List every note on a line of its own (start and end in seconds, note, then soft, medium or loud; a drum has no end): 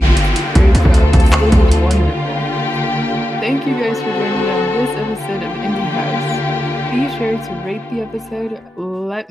0.00 0.34 G1 loud
0.00 5.16 D3 medium
0.00 0.54 A#3 medium
0.00 0.54 F4 medium
0.00 0.54 G4 medium
0.00 downlifter medium
0.17 closed hi-hat medium
0.36 closed hi-hat medium
0.55 0.74 D2 loud
0.55 2.09 C4 medium
0.55 3.62 F4 medium
0.55 2.09 A4 medium
0.55 kick loud
0.55 closed hi-hat medium
0.75 0.85 D2 loud
0.75 closed hi-hat medium
0.85 1.12 D2 loud
0.85 kick medium
0.94 closed hi-hat medium
1.13 1.51 D2 loud
1.13 kick loud
1.13 closed hi-hat medium
1.20 closed hi-hat soft
1.26 closed hi-hat soft
1.33 clap loud
1.33 closed hi-hat medium
1.52 2.08 D2 loud
1.52 kick loud
1.52 closed hi-hat medium
1.71 closed hi-hat medium
1.91 closed hi-hat medium
2.10 3.63 A#3 medium
2.10 3.63 G4 medium
3.65 5.18 C4 medium
3.65 5.18 F#4 medium
3.65 5.18 A4 medium
5.20 8.51 D3 medium
5.20 8.51 A#3 medium
5.20 8.50 F4 medium
5.20 8.50 G4 medium